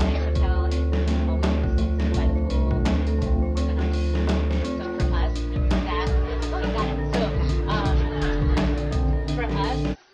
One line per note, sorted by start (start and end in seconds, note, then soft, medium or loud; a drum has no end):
0.00 2.47 D2 medium
0.00 0.35 C4 medium
0.00 0.56 F4 medium
0.00 0.92 A4 medium
0.00 snare loud
0.00 closed hi-hat medium
0.00 darbuka tek medium
0.20 0.35 C5 medium
0.35 0.54 C4 medium
0.35 kick medium
0.35 closed hi-hat medium
0.56 0.65 F4 medium
0.71 0.83 C4 medium
0.71 closed hi-hat medium
0.92 1.06 A4 medium
0.92 snare soft
1.05 1.74 F3 medium
1.05 1.75 A3 medium
1.05 1.26 C4 medium
1.05 snare soft
1.05 closed hi-hat medium
1.09 1.76 C4 medium
1.28 1.42 C5 medium
1.43 1.62 C4 medium
1.43 snare loud
1.43 closed hi-hat medium
1.43 darbuka tek medium
1.63 1.72 F4 medium
1.63 kick medium
1.77 2.10 F3 medium
1.77 2.11 A3 medium
1.77 1.90 C4 medium
1.77 closed hi-hat medium
1.81 2.12 F4 medium
1.99 2.13 A4 medium
1.99 snare soft
2.11 3.17 F3 medium
2.11 3.18 A3 medium
2.11 2.33 C4 medium
2.11 kick medium
2.11 closed hi-hat medium
2.19 3.21 D4 medium
2.35 2.50 C5 medium
2.50 2.82 C2 medium
2.50 2.69 C4 medium
2.50 closed hi-hat medium
2.71 2.79 F4 medium
2.71 kick medium
2.85 4.62 D2 medium
2.85 2.98 C4 medium
2.85 snare loud
2.85 closed hi-hat medium
2.85 darbuka tek medium
3.07 3.20 A4 medium
3.07 closed hi-hat soft
3.18 4.97 F3 medium
3.18 4.99 A3 medium
3.18 3.40 C4 medium
3.18 kick medium
3.18 closed hi-hat medium
3.26 5.01 C4 medium
3.42 3.57 C5 medium
3.57 3.76 C4 medium
3.57 closed hi-hat medium
3.78 3.87 F4 medium
3.78 snare soft
3.93 4.05 C4 medium
3.93 open hi-hat medium
4.13 4.27 A4 medium
4.13 snare soft
4.27 4.47 C4 medium
4.27 snare loud
4.27 closed hi-hat medium
4.27 darbuka tek medium
4.50 4.64 C5 medium
4.50 snare soft
4.64 4.83 C4 loud
4.64 closed hi-hat medium
4.85 4.94 F4 medium
5.00 8.19 A#1 medium
5.00 5.12 D4 medium
5.00 kick loud
5.00 closed hi-hat medium
5.20 5.34 A#4 medium
5.35 5.54 D4 medium
5.35 closed hi-hat medium
5.56 5.71 D5 medium
5.56 kick medium
5.71 5.90 D4 medium
5.71 snare loud
5.71 closed hi-hat medium
5.71 darbuka tek medium
5.92 6.01 A4 medium
6.07 6.19 D4 medium
6.07 kick medium
6.07 closed hi-hat medium
6.27 6.41 A#4 medium
6.42 6.61 D4 medium
6.42 closed hi-hat medium
6.63 6.78 D5 medium
6.63 snare medium
6.77 7.46 D3 medium
6.77 6.97 D4 medium
6.77 snare soft
6.77 closed hi-hat medium
6.81 7.48 C4 loud
6.98 7.08 A4 medium
7.13 7.26 D4 medium
7.13 snare loud
7.13 closed hi-hat medium
7.13 darbuka tek medium
7.34 7.48 A#4 medium
7.34 kick medium
7.48 7.80 D3 medium
7.48 7.68 D4 medium
7.48 7.83 F4 medium
7.48 closed hi-hat medium
7.70 7.85 D5 medium
7.70 snare soft
7.81 8.87 D3 medium
7.81 8.04 D4 loud
7.85 kick loud
7.85 closed hi-hat medium
7.90 8.91 D4 medium
8.04 8.14 A4 medium
8.20 8.53 F1 medium
8.20 8.33 D4 medium
8.20 closed hi-hat medium
8.41 8.55 A#4 medium
8.41 kick loud
8.57 9.96 A#1 medium
8.57 8.76 D4 medium
8.57 snare loud
8.57 closed hi-hat medium
8.57 darbuka tek medium
8.77 8.92 D5 medium
8.77 closed hi-hat soft
8.91 9.59 D3 medium
8.91 9.62 C4 medium
8.91 9.11 D4 medium
8.91 kick medium
8.91 closed hi-hat medium
9.13 9.22 A4 medium
9.28 9.40 D4 medium
9.28 closed hi-hat medium
9.49 9.63 A#4 medium
9.49 snare soft
9.60 9.96 D3 medium
9.60 open hi-hat medium
9.64 9.83 D4 medium
9.68 9.96 C4 medium
9.85 9.96 D5 medium
9.85 snare soft